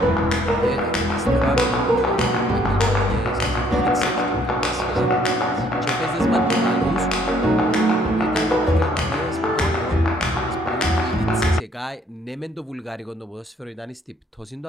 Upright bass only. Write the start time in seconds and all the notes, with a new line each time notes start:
0.02 E1
0.18 E1
0.95 E1
1.26 B1
1.42 B1
2.18 B1
2.49 G1
2.65 G1
3.11 B1
3.42 B1
3.73 B1
4.34 B1
4.96 B1
5.57 B1
6.20 F#1
6.81 F#1
7.44 B1
8.05 B1
8.67 E2
8.98 B1
9.59 E2
9.91 E2
10.21 B1
10.83 E2
11.13 A1
11.43 E2